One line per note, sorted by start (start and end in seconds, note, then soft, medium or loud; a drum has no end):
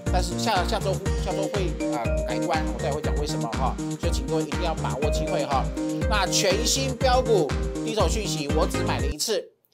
0.00 0.52 D5 medium
0.06 0.23 A#1 loud
0.06 0.36 F3 medium
0.06 0.36 A#3 medium
0.06 0.36 D4 medium
0.06 0.36 F4 medium
0.06 0.36 A#4 medium
0.06 kick loud
0.06 shaker medium
0.19 closed hi-hat medium
0.19 shaker medium
0.31 0.48 A#2 loud
0.31 open hi-hat medium
0.31 shaker medium
0.44 closed hi-hat medium
0.44 shaker medium
0.56 0.72 A#2 loud
0.56 0.85 F3 loud
0.56 0.85 A#3 medium
0.56 0.85 D4 medium
0.56 0.86 F4 medium
0.56 0.86 A#4 loud
0.56 kick loud
0.56 snare medium
0.56 clap loud
0.56 shaker medium
0.69 closed hi-hat medium
0.69 shaker medium
0.81 0.97 D2 medium
0.81 open hi-hat medium
0.81 shaker medium
0.93 closed hi-hat medium
0.93 shaker medium
1.06 1.14 D#2 loud
1.06 1.35 G3 medium
1.06 1.35 A#3 medium
1.06 1.35 D#4 medium
1.06 1.35 G4 medium
1.06 1.31 A#4 loud
1.06 1.35 A#4 medium
1.06 kick loud
1.06 crash loud
1.06 shaker medium
1.18 1.26 D#2 loud
1.18 closed hi-hat medium
1.18 shaker medium
1.31 1.47 D#3 loud
1.31 1.82 C5 loud
1.31 open hi-hat medium
1.31 shaker medium
1.43 closed hi-hat medium
1.43 shaker medium
1.55 1.71 D#2 loud
1.55 1.85 G3 medium
1.55 1.85 A#3 medium
1.55 1.85 D#4 medium
1.55 1.85 G4 medium
1.55 1.85 A#4 medium
1.55 kick loud
1.55 snare medium
1.55 clap loud
1.55 shaker medium
1.68 closed hi-hat medium
1.68 shaker medium
1.80 1.96 D#3 loud
1.80 2.06 D5 loud
1.80 open hi-hat medium
1.80 shaker medium
1.93 closed hi-hat medium
1.93 shaker medium
2.05 2.21 D#2 loud
2.05 2.34 G3 medium
2.05 2.34 A#3 medium
2.05 2.34 D#4 medium
2.05 2.34 G4 medium
2.05 2.34 A#4 medium
2.05 2.31 D#5 loud
2.05 kick loud
2.05 shaker medium
2.17 closed hi-hat medium
2.17 shaker medium
2.30 2.46 D#3 loud
2.30 2.81 C5 loud
2.30 open hi-hat medium
2.30 shaker medium
2.42 closed hi-hat medium
2.42 shaker medium
2.54 2.71 D#3 loud
2.54 2.84 G3 medium
2.54 2.84 A#3 medium
2.54 2.84 D#4 medium
2.54 2.84 G4 medium
2.54 2.84 C5 loud
2.54 kick loud
2.54 snare medium
2.54 clap loud
2.54 shaker medium
2.67 closed hi-hat medium
2.67 shaker medium
2.79 2.95 D2 medium
2.79 3.03 A#4 loud
2.79 open hi-hat medium
2.79 shaker medium
2.92 closed hi-hat medium
2.92 shaker medium
3.04 3.12 D#2 loud
3.04 3.33 G3 medium
3.04 3.33 A#3 medium
3.04 3.33 D#4 medium
3.04 3.33 G4 medium
3.04 4.49 A#4 medium
3.04 3.34 A#4 medium
3.04 kick loud
3.04 shaker medium
3.17 3.25 D#2 loud
3.17 closed hi-hat medium
3.17 shaker medium
3.29 3.45 D#3 loud
3.29 open hi-hat medium
3.29 shaker medium
3.41 closed hi-hat medium
3.41 shaker medium
3.53 3.70 D#2 loud
3.53 3.83 G3 medium
3.53 3.83 A#3 medium
3.53 3.83 D#4 medium
3.53 3.83 G4 medium
3.53 3.83 A#4 medium
3.53 kick loud
3.53 snare medium
3.53 clap loud
3.53 shaker medium
3.66 closed hi-hat medium
3.66 shaker medium
3.78 3.95 D#3 loud
3.78 open hi-hat medium
3.78 shaker medium
3.91 closed hi-hat medium
3.91 shaker medium
4.03 4.19 D#2 loud
4.03 4.32 G3 medium
4.03 4.32 A#3 medium
4.03 4.33 D#4 medium
4.03 4.33 G4 medium
4.03 4.33 A#4 medium
4.03 kick loud
4.03 shaker medium
4.16 closed hi-hat medium
4.16 shaker medium
4.28 4.44 D#3 loud
4.28 open hi-hat medium
4.28 shaker medium
4.40 closed hi-hat medium
4.40 shaker medium
4.53 4.69 D#3 loud
4.53 4.82 G3 loud
4.53 4.82 A#3 loud
4.53 4.82 D#4 loud
4.53 4.82 G4 loud
4.53 4.82 A#4 loud
4.53 kick loud
4.53 snare medium
4.53 clap loud
4.53 shaker medium
4.65 closed hi-hat medium
4.65 shaker medium
4.77 4.94 D2 medium
4.77 open hi-hat medium
4.77 shaker medium
4.90 closed hi-hat medium
4.90 shaker medium
5.02 5.11 D#2 loud
5.02 5.32 G3 medium
5.02 5.32 C4 medium
5.02 5.32 D#4 medium
5.02 5.32 G4 medium
5.02 5.32 C5 medium
5.02 5.28 D#5 loud
5.02 kick loud
5.02 shaker medium
5.15 5.23 D#2 loud
5.15 closed hi-hat medium
5.15 shaker medium
5.27 5.43 D#3 loud
5.27 5.78 D5 loud
5.27 open hi-hat medium
5.27 shaker medium
5.39 closed hi-hat medium
5.39 shaker medium
5.52 5.68 D#2 loud
5.52 5.81 G3 medium
5.52 5.81 C4 medium
5.52 5.81 D#4 medium
5.52 5.81 G4 medium
5.52 5.81 C5 medium
5.52 kick loud
5.52 snare medium
5.52 clap loud
5.52 shaker medium
5.64 closed hi-hat medium
5.64 shaker medium
5.77 6.03 D#3 loud
5.77 5.88 C5 loud
5.77 open hi-hat medium
5.77 shaker medium
5.89 closed hi-hat medium
5.89 shaker medium
6.01 6.18 D#2 loud
6.01 6.31 G3 medium
6.01 6.31 C4 medium
6.01 6.31 D#4 medium
6.01 6.31 G4 medium
6.01 6.25 C5 loud
6.01 6.31 C5 medium
6.01 kick loud
6.01 shaker medium
6.14 closed hi-hat medium
6.14 shaker medium
6.26 6.43 D#3 loud
6.26 6.49 C5 loud
6.26 open hi-hat medium
6.26 shaker medium
6.39 closed hi-hat medium
6.39 shaker medium
6.51 6.67 D#3 loud
6.51 6.80 G3 medium
6.51 6.80 C4 medium
6.51 6.80 D#4 medium
6.51 6.81 G4 medium
6.51 7.02 A#4 loud
6.51 6.81 C5 medium
6.51 kick loud
6.51 snare medium
6.51 clap loud
6.51 shaker medium
6.64 closed hi-hat medium
6.64 shaker medium
6.76 6.92 D2 loud
6.76 open hi-hat medium
6.76 shaker medium
6.88 closed hi-hat medium
6.88 shaker medium
7.01 7.09 D#2 loud
7.01 7.30 G3 medium
7.01 7.30 C4 medium
7.01 7.30 D#4 medium
7.01 7.30 G4 medium
7.01 7.52 C5 loud
7.01 7.30 C5 medium
7.01 kick loud
7.01 shaker medium
7.13 7.21 D#2 loud
7.13 closed hi-hat medium
7.13 shaker medium
7.26 7.42 D#3 loud
7.26 open hi-hat medium
7.26 shaker medium
7.38 closed hi-hat medium
7.38 shaker medium
7.50 7.66 D#2 loud
7.50 7.80 G3 medium
7.50 7.80 C4 medium
7.50 7.80 D#4 medium
7.50 8.46 G4 medium
7.50 7.80 G4 medium
7.50 7.80 C5 medium
7.50 kick loud
7.50 snare loud
7.50 clap loud
7.50 shaker medium
7.63 closed hi-hat medium
7.63 shaker medium
7.75 7.91 D#3 loud
7.75 open hi-hat medium
7.75 shaker medium
7.88 closed hi-hat medium
7.88 shaker medium
8.00 8.16 D#2 loud
8.00 8.29 G3 medium
8.00 8.29 C4 medium
8.00 8.29 D#4 medium
8.00 8.29 G4 medium
8.00 8.29 C5 medium
8.00 kick loud
8.00 shaker medium
8.12 closed hi-hat medium
8.12 shaker medium
8.25 8.41 D#3 loud
8.25 open hi-hat medium
8.25 shaker medium
8.37 closed hi-hat medium
8.37 shaker medium
8.49 8.66 D#3 loud
8.49 8.74 G3 loud
8.49 8.73 C4 medium
8.49 8.73 D#4 medium
8.49 8.74 G4 loud
8.49 8.73 C5 loud
8.49 kick loud
8.49 snare medium
8.49 shaker medium
8.62 snare medium
8.62 closed hi-hat medium
8.62 shaker medium
8.74 8.99 G#1 medium
8.74 9.12 G#3 loud
8.74 9.12 C4 medium
8.74 9.12 D#4 medium
8.74 9.12 G#4 medium
8.74 9.12 C5 loud
8.74 snare medium
8.74 open hi-hat medium
8.74 shaker medium
8.87 snare loud
8.87 closed hi-hat medium
8.87 shaker medium
8.99 9.12 A#4 loud
8.99 kick loud
8.99 shaker medium